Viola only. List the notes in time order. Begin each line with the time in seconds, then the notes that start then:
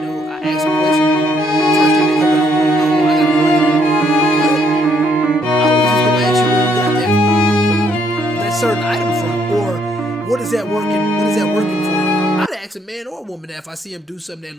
Already playing: D#4
0.43 D#4
0.67 F#4
0.90 D#4
1.14 F#4
1.36 D#4
1.60 F#4
1.80 D#4
2.00 F#4
2.21 D#4
2.41 F#4
2.60 D#4
2.82 F#4
2.99 F4
3.20 D4
3.40 F4
3.59 D4
3.80 F4
4.01 D4
4.21 F4
4.42 D4
4.62 F4
4.84 D4
5.03 F4
5.23 D4
5.44 F#4
5.64 D#4
5.84 F#4
6.05 D#4
6.24 F#4
6.45 D#4
6.65 F#4
6.86 D#4
7.07 G#4
7.28 E4
7.50 G#4
7.71 E4
7.94 F4
8.17 D#4
8.41 F4
8.64 D#4
8.86 F4
9.08 D#4
9.30 F4
9.53 D#4
9.75 F4
9.98 D4
10.21 F4
10.44 D4
10.67 G#3
11.60 F#3